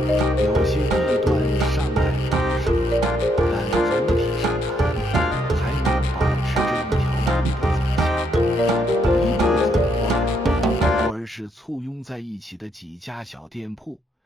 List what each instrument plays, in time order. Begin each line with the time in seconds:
Already playing: upright bass C2
0.09 marimba C5 D#5
0.19 accordion C4 D#4 G4, bombo rim, cowbell, high conga, short guiro
0.37 marimba G#4 C5, short guiro
0.54 upright bass C2, accordion C4 D#4 G4, marimba G4 A#4, bombo low, bombo rim, cowbell, high conga, long guiro
0.90 upright bass D#2, accordion C4 D#4 A#4, marimba G4 C5, bombo rim, cowbell, high conga, short guiro
1.08 marimba G#4 C5, short guiro
1.26 upright bass C2, marimba D#4 G4, bombo low, cowbell, high conga, long guiro
1.60 accordion C4 D#4 G4, bombo rim, cowbell, high conga, short guiro
1.79 short guiro
1.96 upright bass C2, accordion C4 D#4 A#4, bombo low, bombo rim, cowbell, high conga, long guiro
2.31 upright bass C2, accordion C4 D#4 G4, bombo low, bombo rim, cowbell, high conga, low conga, short guiro
2.50 short guiro
2.67 upright bass A#1, marimba F4 A#4, bombo low, cowbell, high conga, long guiro
2.92 marimba A#4 D5
3.02 accordion A#3 D4 F4, bombo rim, cowbell, high conga, short guiro
3.19 marimba G#4 C5, short guiro
3.38 upright bass A#1, accordion A#3 D4 G4, marimba F4 A#4, bombo low, bombo rim, cowbell, high conga, long guiro
3.73 upright bass D2, accordion A#3 D4 F4, marimba F4 A#4, bombo rim, cowbell, high conga, short guiro
3.91 marimba G#4 C5, short guiro
4.08 upright bass A#1, marimba F4 A#4, bombo low, cowbell, high conga, long guiro
4.42 accordion A#3 D4 G#4, bombo rim, cowbell, high conga, short guiro
4.61 short guiro
4.78 upright bass A#1, accordion A#3 D4 G4, bombo low, bombo rim, cowbell, high conga, long guiro
4.96 upright bass G#1, accordion G5
5.13 upright bass A#1, accordion A#3 D4 F4 F5, bombo low, bombo rim, cowbell, high conga, low conga, low timbale, short guiro
5.30 upright bass C2, accordion D#5, short guiro
5.50 upright bass C2, bombo low, cowbell, high conga, long guiro
5.84 accordion C4 D#4 G4, bombo rim, cowbell, high conga, short guiro
6.03 short guiro
6.19 upright bass C2, accordion C4 D#4 G4, bombo low, bombo rim, cowbell, high conga, long guiro
6.55 upright bass D#2, accordion C4 D#4 G4, bombo rim, cowbell, high conga, low timbale, short guiro
6.75 short guiro
6.92 upright bass C2, bombo low, cowbell, high conga, long guiro
7.26 accordion C4 D#4 F4, bombo rim, cowbell, high conga, short guiro
7.45 low conga, short guiro
7.62 upright bass C2, accordion C4 D#4 G4, bombo low, cowbell, high conga, long guiro
7.97 upright bass D#2, accordion C4 D#4 G4, bombo low, bombo rim, cowbell, high conga, low conga, short guiro
8.17 short guiro
8.33 upright bass A#1, trombone F3, marimba F4 A#4, bombo low, cowbell, high conga, long guiro
8.57 trombone A#3, marimba A#4 D5
8.68 accordion A#3 D4 F4, bombo rim, cowbell, high conga, short guiro
8.87 trombone G3, marimba G4 A#4, short guiro
9.03 upright bass A#1, trombone F3, accordion A#3 D4 F4, marimba F4 C5, bombo low, bombo rim, cowbell, high conga, long guiro
9.23 high conga
9.39 upright bass D2, trombone F3, accordion A#3 D4 G#4, marimba F4, bombo rim, cowbell, high conga, low timbale, short guiro
9.43 marimba A#4
9.57 trombone G#3, marimba G#4 C5, short guiro
9.74 upright bass A#1, trombone A#3, marimba A#4 D5, bombo low, cowbell, high conga, long guiro
10.10 accordion A#3 D4 F4, bombo rim, cowbell, high conga, short guiro
10.27 short guiro
10.45 upright bass A#1, accordion A#3 D4 G4, bombo low, cowbell, high conga, high timbale, long guiro
10.63 high conga, low timbale
10.81 upright bass D2, accordion A#3 D4 F4, bombo low, bombo rim, cowbell, high conga, low conga, low timbale, short guiro
10.98 low timbale, short guiro